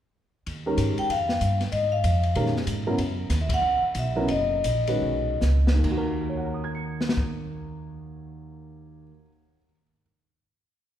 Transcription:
0.47 0.77 D#2 medium
0.47 ride soft
0.66 1.07 D#3 medium
0.66 1.07 G#3 medium
0.66 1.07 C#4 medium
0.66 1.07 G4 medium
0.66 1.08 A#4 medium
0.78 0.96 G#2 medium
0.78 hi-hat pedal soft
0.78 ride medium
0.98 1.09 G5 medium
0.98 muted upright bass stroke soft
0.98 ride soft
1.09 1.40 F2 medium
1.09 1.58 F5 medium
1.09 ride medium
1.29 snare soft
1.41 1.71 G2 medium
1.41 hi-hat pedal medium
1.41 ride medium
1.60 snare soft
1.60 ride soft
1.72 2.03 G#2 medium
1.72 1.92 D#5 medium
1.72 ride soft
1.92 2.51 F5 medium
2.04 2.34 F2 medium
2.04 hi-hat pedal medium
2.04 ride medium
2.23 ride soft
2.35 2.66 A#2 medium
2.35 2.53 D#3 medium
2.35 2.53 G#3 soft
2.35 2.53 C#4 soft
2.35 2.53 G4 soft
2.35 2.53 A#4 medium
2.35 ride medium
2.46 snare soft
2.56 snare soft
2.67 2.97 G#2 medium
2.67 hi-hat pedal medium
2.67 ride medium
2.87 2.97 C#3 medium
2.87 2.97 F#3 medium
2.87 2.97 B3 soft
2.87 2.97 E4 medium
2.87 2.97 A#4 medium
2.98 3.29 F#2 medium
2.98 ride medium
3.30 3.61 D#2 medium
3.30 snare soft
3.30 hi-hat pedal medium
3.30 ride medium
3.41 3.50 E5 medium
3.49 kick medium
3.49 ride medium
3.54 3.82 F#5 medium
3.61 3.81 C#2 medium
3.82 muted upright bass stroke soft
3.95 4.28 B1 medium
3.95 hi-hat pedal soft
3.95 ride medium
3.99 4.29 E5 medium
4.16 4.27 C#3 medium
4.16 4.27 F#3 medium
4.16 4.28 B3 medium
4.16 4.28 E4 medium
4.16 4.28 A#4 medium
4.28 4.63 F#1 medium
4.28 5.38 D#5 medium
4.28 ride medium
4.64 5.01 A#1 medium
4.64 hi-hat pedal medium
4.64 ride medium
4.87 5.38 D#3 soft
4.87 5.38 G#3 soft
4.87 5.39 C#4 soft
4.87 5.39 F#4 soft
4.87 5.39 B4 medium
4.87 ride medium
5.02 5.40 B1 medium
5.41 5.83 C#2 medium
5.41 snare soft
5.41 hi-hat pedal soft
5.67 snare medium
5.73 9.03 D#2 medium
5.79 9.09 D#3 medium
5.84 9.10 D#2 medium
5.84 9.16 A#3 soft
5.84 kick soft
5.84 crash medium
5.91 9.22 F#4 medium
5.98 9.28 A#4 medium
6.29 9.56 C#5 soft
6.37 9.64 F#5 soft
6.45 9.72 A#5 soft
6.54 9.81 D#6 soft
6.64 9.91 G#6 soft
6.75 10.01 C#7 soft
7.01 snare soft
7.09 snare medium
7.17 kick medium

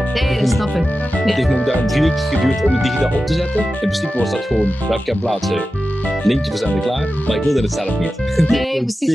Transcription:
0.00 0.15 B1 medium
0.00 0.20 B3 medium
0.00 0.20 D5 medium
0.06 short guiro medium
0.21 0.33 B1 loud
0.21 0.51 G3 medium
0.21 0.32 D4 medium
0.21 0.32 G4 medium
0.21 0.32 B4 medium
0.21 0.50 B4 medium
0.21 bombo low medium
0.21 high conga soft
0.21 long guiro medium
0.52 0.76 D2 loud
0.52 0.87 G3 medium
0.52 0.57 D4 medium
0.52 0.57 G4 medium
0.52 0.86 B4 medium
0.52 0.58 B4 medium
0.52 bombo low medium
0.52 bombo rim medium
0.52 high conga medium
0.52 low conga medium
0.52 short guiro medium
0.67 0.82 D4 medium
0.67 0.83 G4 medium
0.67 0.83 B4 medium
0.67 short guiro medium
0.82 1.07 D2 loud
0.82 0.99 A3 medium
0.82 0.99 D5 medium
0.82 bombo low medium
0.82 high conga soft
0.82 long guiro medium
1.00 1.06 B3 medium
1.00 1.06 D5 medium
1.12 1.37 F#2 medium
1.12 1.43 A3 medium
1.12 1.24 D4 medium
1.12 1.24 F#4 medium
1.12 1.24 A4 medium
1.12 1.42 E5 loud
1.12 bombo rim medium
1.12 high conga medium
1.12 short guiro medium
1.29 short guiro medium
1.44 1.56 F#2 loud
1.44 1.88 A3 medium
1.44 1.54 D4 medium
1.44 1.54 F#4 medium
1.44 1.55 A4 medium
1.44 1.87 D5 medium
1.44 bombo low medium
1.44 high conga soft
1.44 long guiro medium
1.74 1.99 A1 loud
1.74 1.79 D4 medium
1.74 1.80 F#4 medium
1.74 1.80 A4 medium
1.74 bombo rim medium
1.74 high conga medium
1.74 short guiro medium
1.89 2.37 A3 medium
1.89 2.05 D4 medium
1.89 2.05 F#4 medium
1.89 2.06 A4 medium
1.89 2.39 D5 loud
1.89 short guiro medium
2.04 2.29 D2 loud
2.04 bombo low medium
2.04 high conga soft
2.04 long guiro medium
2.35 2.60 F#2 medium
2.35 2.67 A3 medium
2.35 2.46 D4 medium
2.35 2.46 F#4 medium
2.35 2.46 C5 medium
2.35 2.67 E5 loud
2.35 bombo rim medium
2.35 high conga medium
2.35 short guiro medium
2.51 low conga medium
2.51 short guiro medium
2.65 2.78 F#2 loud
2.65 2.77 D4 medium
2.65 3.10 D4 medium
2.65 2.77 F#4 medium
2.65 2.77 A4 medium
2.65 3.10 F#5 loud
2.65 bombo low medium
2.65 high conga soft
2.65 long guiro medium
2.81 bombo rim medium
2.81 high conga medium
2.96 3.22 A1 medium
2.96 3.02 D4 medium
2.96 3.02 F#4 medium
2.96 3.02 A4 medium
2.96 bombo rim medium
2.96 short guiro medium
3.11 3.27 D4 medium
3.11 3.27 F#4 medium
3.11 3.27 A4 medium
3.11 3.29 B4 medium
3.11 low conga medium
3.11 short guiro medium
3.27 3.77 C2 medium
3.27 3.57 C5 medium
3.27 long guiro medium
3.57 3.74 E4 medium
3.57 3.74 G4 medium
3.57 3.74 C5 medium
3.57 3.72 E5 loud
3.57 high conga medium
3.57 short guiro medium
3.73 4.31 D5 medium
3.73 short guiro medium
3.88 4.01 G2 medium
3.88 long guiro medium
4.04 4.10 E4 medium
4.04 4.10 G4 medium
4.04 4.10 C5 medium
4.19 4.32 G2 medium
4.19 4.41 E4 medium
4.19 4.41 G4 medium
4.19 4.41 A4 medium
4.19 high conga medium
4.19 short guiro medium
4.34 4.92 C5 medium
4.34 short guiro medium
4.49 5.00 C2 loud
4.49 long guiro medium
4.81 4.97 E4 medium
4.81 4.97 G4 medium
4.81 4.97 C5 medium
4.81 high conga medium
4.81 short guiro medium
4.96 short guiro medium
5.12 5.24 G2 medium
5.12 high conga medium
5.12 long guiro medium
5.27 5.33 E4 medium
5.27 5.33 G4 medium
5.27 5.33 C5 medium
5.42 5.55 G2 medium
5.42 5.64 E4 medium
5.42 5.64 G4 medium
5.42 5.65 C5 medium
5.42 high conga medium
5.42 short guiro medium
5.57 5.64 A4 medium
5.57 short guiro medium
5.73 6.23 G1 loud
5.73 6.02 G4 medium
5.73 long guiro medium
6.04 6.20 D4 medium
6.04 6.20 G4 medium
6.04 6.21 B4 medium
6.04 6.19 E5 loud
6.04 high conga medium
6.04 short guiro medium
6.19 6.34 D5 medium
6.19 short guiro medium
6.34 6.47 D2 medium
6.34 6.53 D5 medium
6.34 long guiro medium
6.50 6.56 D4 medium
6.50 6.56 G4 medium
6.50 6.56 B4 medium
6.50 6.82 B4 medium
6.65 6.78 D2 medium
6.65 6.87 D4 medium
6.65 6.87 G4 medium
6.65 6.87 B4 medium
6.65 high conga medium
6.65 short guiro medium
6.81 6.89 B4 medium
6.81 short guiro medium
6.96 7.45 D2 medium
6.96 7.14 A4 medium
6.96 long guiro medium
7.12 7.29 G4 medium
7.26 7.43 D4 medium
7.26 7.43 E4 medium
7.26 7.43 A4 medium
7.26 7.58 A4 medium
7.26 high conga medium
7.26 short guiro medium
7.43 short guiro medium
7.58 7.70 A1 medium
7.58 high conga medium
7.58 long guiro medium
7.72 7.78 D4 medium
7.72 7.78 E4 medium
7.72 7.78 A4 medium
7.88 8.01 A1 medium
7.88 8.10 D4 medium
7.88 8.10 E4 medium
7.88 8.10 A4 medium
7.88 high conga medium
7.88 short guiro medium
8.04 8.11 B4 medium
8.04 short guiro medium
8.18 8.64 C2 loud
8.18 8.51 C5 medium
8.18 long guiro medium
8.49 8.64 C4 medium
8.49 8.64 E4 medium
8.49 8.64 G4 medium
8.49 8.64 E5 loud
8.49 high conga medium
8.49 short guiro medium

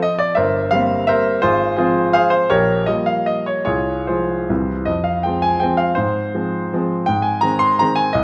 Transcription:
0.00 0.33 F3 soft
0.00 0.19 D#5 medium
0.19 0.36 D5 medium
0.35 0.71 G1 medium
0.35 0.69 A#4 medium
0.35 0.69 C5 medium
0.35 0.71 E5 medium
0.71 1.39 G3 soft
0.71 1.39 A#3 soft
0.71 1.39 C4 medium
0.71 1.08 F5 medium
1.07 1.40 A#4 medium
1.07 1.40 C5 medium
1.07 1.42 E5 medium
1.42 1.77 G#1 medium
1.42 1.75 F4 medium
1.42 1.75 G#4 medium
1.42 1.77 C5 medium
1.77 2.46 F3 soft
1.77 2.46 G#3 soft
1.77 2.12 C4 medium
1.77 2.12 F4 medium
1.77 2.13 G#4 medium
2.13 2.31 G#4 medium
2.13 2.29 C5 medium
2.13 2.32 F5 medium
2.30 2.48 C5 medium
2.50 2.86 A#1 medium
2.50 2.85 G4 medium
2.50 2.84 A#4 medium
2.50 2.87 C#5 medium
2.86 3.63 F3 soft
2.86 3.63 G3 soft
2.86 3.63 A#3 soft
2.86 3.07 D#5 medium
3.06 3.27 F5 medium
3.26 3.46 D#5 medium
3.46 3.63 C#5 medium
3.65 4.07 C2 soft
3.65 4.05 F4 soft
3.65 4.05 G#4 medium
3.65 4.07 C#5 medium
4.07 4.46 F3 soft
4.07 4.46 G#3 soft
4.07 4.65 F4 soft
4.07 4.66 G#4 soft
4.07 4.69 C5 soft
4.49 4.86 C2 soft
4.49 4.84 E3 soft
4.49 4.84 G3 soft
4.49 4.84 C4 soft
4.85 5.23 F2 soft
4.85 5.05 D#5 medium
5.04 5.24 F5 medium
5.23 5.59 F3 soft
5.23 5.59 G#3 soft
5.23 5.59 C4 soft
5.23 5.43 G5 medium
5.42 5.61 G#5 medium
5.60 5.94 F3 soft
5.60 5.94 G#3 soft
5.60 5.94 C4 soft
5.60 5.79 G5 medium
5.77 5.96 F5 medium
5.95 6.33 G#2 soft
5.95 7.07 C5 medium
6.35 6.69 F3 soft
6.35 6.69 G#3 soft
6.35 6.69 C4 soft
6.74 7.05 F3 soft
6.74 7.05 G#3 soft
6.74 7.06 C4 soft
7.06 7.43 G#2 medium
7.06 7.24 G5 medium
7.22 7.42 G#5 medium
7.41 7.76 D#3 soft
7.41 7.76 G#3 soft
7.41 7.76 C4 soft
7.41 7.61 A#5 medium
7.59 7.78 C6 medium
7.79 8.10 D#3 medium
7.79 8.11 G#3 medium
7.79 8.11 C4 medium
7.79 7.97 A#5 medium
7.96 8.12 G#5 medium
8.13 8.23 C2 medium
8.13 8.23 D#5 medium

